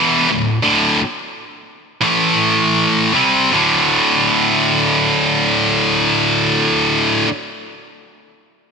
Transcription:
Already playing: E2 B2 E3
0.29 D2 A2
0.63 D2 A2 D3
2.02 A2 E3 A3
3.13 C3 G3 C4
3.50 D2 A2 D3

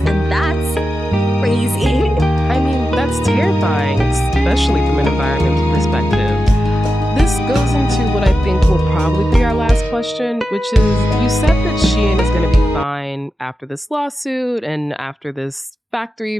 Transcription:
0.02 D#2 D#3 A#4 D#5 G5 D#6
0.07 G4
0.40 A#3
0.77 D#4 G#4 A#4
1.11 G2 A#3 G4
1.47 D#3
1.81 C#2 A#3
1.86 G#4
2.18 D#2 D#3 A#3 G4 D#5 A#5 D#6
2.22 G4
2.38 D#4
2.54 A#3 D#4
2.73 D#4
2.91 A#2 B4
3.09 D#4
3.25 G2 A#3 D#4 A#4
3.43 D#4
3.61 A#3
3.79 D#4
3.97 B1 A#3 D#4 G4
4.15 D#4
4.33 C#2 C#3 F3 G#4 F5 C#6
4.51 D#4
4.68 G#3 F4
4.86 D#4
5.04 G#3 A#4
5.23 D#4
5.40 D#2 F3 F4
5.57 D#4
5.75 G#3
5.92 D#4
6.11 G1 G#3 F4 G#4
6.28 D#4
6.46 G#1 D#3 G#3 D#5 B5 D#6, kick, closed hi-hat
6.65 D#4
6.83 B3 D#4, closed hi-hat
7.02 D#4
7.18 G#3 B3 G4, kick, closed hi-hat
7.37 D#4
7.54 A#1 D#3 D#4, cross-stick, closed hi-hat
7.71 D#4
7.89 G#3 B3, closed hi-hat
8.07 D#4
8.26 C#2 B3 D#4 B4, kick, closed hi-hat
8.43 D#4
8.61 D#2 D#3 G4 A#5, kick, closed hi-hat
8.79 D#4
8.98 D#4, closed hi-hat
9.14 D#4
9.32 A#3 G4 A#4, kick, closed hi-hat
9.50 D#4
9.69 A#4 D#5, kick, crash
10.41 B4
10.75 G#1 D#3 G#3 G#4 D#5 B5 D#6, kick, crash
11.11 B3 D#4, ride
11.46 G#3 D#4 C#5, kick, ride
11.81 A#1 B3 D#4, snare, ride
12.18 G#3 D#4 B4, ride
12.54 E1 D#4 G#4, kick, ride
12.66 A#4

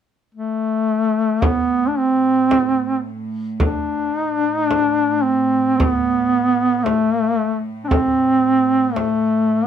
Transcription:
0.34 A3
1.42 A2 B3, frame drum
1.88 D4
1.98 C4
2.51 frame drum
3.60 D4, frame drum
4.18 D#4
4.33 D4
4.50 D#4
4.66 D4
4.71 frame drum
5.22 C4
5.77 B3, frame drum
6.84 A3, frame drum
7.84 D4
7.88 C4, frame drum
8.94 A3, frame drum

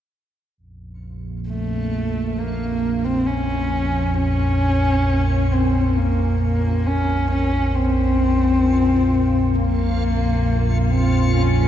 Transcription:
0.57 A#1 F2 C#4 F4 C#7
0.89 F5
1.48 A3
2.18 A#4
2.38 A#3
3.04 C4
3.26 C#4
4.17 C#4
5.51 C4
5.97 A#3
6.42 A#3
6.86 C#4
7.31 C#4
7.74 C4
9.55 A#3
10.91 C4
11.36 C#4

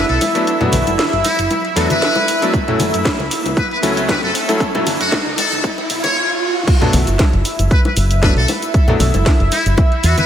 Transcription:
Already playing: E4 E5, riser
0.08 B1 A4, closed hi-hat
0.21 open hi-hat, high bongo, cabasa
0.34 F#3 A3 B3 D4 A4, closed hi-hat, cabasa
0.47 closed hi-hat, cabasa
0.60 F#3 A3 B3 D4 A4, closed hi-hat, high bongo, low conga
0.72 B1, open hi-hat, high conga, cabasa
0.87 F#1, closed hi-hat, high bongo, cabasa
0.99 snare, closed hi-hat, cabasa
1.13 F#1, closed hi-hat
1.25 E4, open hi-hat, high bongo, cabasa
1.39 F#1, closed hi-hat, cabasa
1.51 closed hi-hat, high bongo, cabasa
1.65 closed hi-hat
1.76 E2 F#3 A3 B3 D4 F#4 A4, open hi-hat, cabasa
1.90 B4, closed hi-hat, high bongo, high conga, cabasa
2.02 snare, open hi-hat, cabasa
2.16 closed hi-hat, high bongo
2.28 open hi-hat, cabasa
2.41 F#3 A3 B3 D4 A4, closed hi-hat, cabasa
2.54 kick, closed hi-hat, high bongo, cabasa
2.68 F#3 A3 C#4 E4 A4, closed hi-hat, low conga
2.79 F#1, open hi-hat, high bongo, high conga, cabasa
2.94 F#2, closed hi-hat, cabasa
3.05 kick, snare, closed hi-hat, cabasa
3.19 C#2, closed hi-hat, high bongo
3.31 open hi-hat, cabasa
3.45 C#2, closed hi-hat, high bongo, cabasa
3.57 B4, kick, closed hi-hat, cabasa
3.71 B4, closed hi-hat
3.82 C#2 F#3 A3 C#4 E4 A4, open hi-hat, high bongo, cabasa
3.97 closed hi-hat, cabasa
4.09 B4, kick, snare, closed hi-hat, high bongo, cabasa
4.22 F#1 A4, closed hi-hat
4.35 open hi-hat, cabasa
4.48 F#3 A3 C#4 E4 A4, closed hi-hat, high bongo, cabasa
4.60 kick, closed hi-hat, cabasa
4.75 F#3 A3 C#4 E4 A4, closed hi-hat, high bongo, low conga
4.86 F#1, open hi-hat, high conga, cabasa
5.00 F#2 F#4, closed hi-hat, cabasa
5.12 kick, snare, closed hi-hat, high bongo, cabasa
5.26 C#2, closed hi-hat
5.38 A4, open hi-hat, high bongo, cabasa
5.52 C#2, closed hi-hat, cabasa
5.64 kick, closed hi-hat, cabasa
5.78 closed hi-hat, high bongo
5.90 B1, open hi-hat, cabasa
6.04 C#5, closed hi-hat, high bongo, high conga, cabasa
6.67 E4 E5, kick, closed hi-hat, crash, cabasa
6.81 F#3 A3 B3 D4 A4, closed hi-hat, low conga
6.93 B1, open hi-hat, high bongo, high conga, cabasa
7.07 F#1, closed hi-hat, cabasa
7.19 kick, snare, closed hi-hat, high bongo, cabasa
7.33 F#1, closed hi-hat
7.45 open hi-hat, cabasa
7.59 F#1, closed hi-hat, high bongo, cabasa
7.71 B4, kick, closed hi-hat, cabasa
7.85 B4, closed hi-hat, high bongo
7.97 F#1, open hi-hat, cabasa
8.11 closed hi-hat, cabasa
8.22 F#3 A3 B3 D4 A4 B4, kick, snare, closed hi-hat, high bongo, cabasa
8.36 B1 A4, closed hi-hat
8.48 open hi-hat, high bongo, cabasa
8.62 closed hi-hat, cabasa
8.74 kick, closed hi-hat, cabasa
8.88 F#3 A3 B3 D4 A4, closed hi-hat, high bongo, low conga
9.00 B1, open hi-hat, high conga, cabasa
9.14 F#1, closed hi-hat, high bongo, cabasa
9.26 kick, snare, closed hi-hat, cabasa
9.40 F#1, closed hi-hat
9.52 E4, open hi-hat, high bongo, cabasa
9.66 F#1, closed hi-hat, cabasa
9.77 kick, closed hi-hat, high bongo, cabasa
9.92 closed hi-hat
10.04 E2 F#4, open hi-hat, cabasa
10.17 B4, closed hi-hat, high bongo, high conga, cabasa

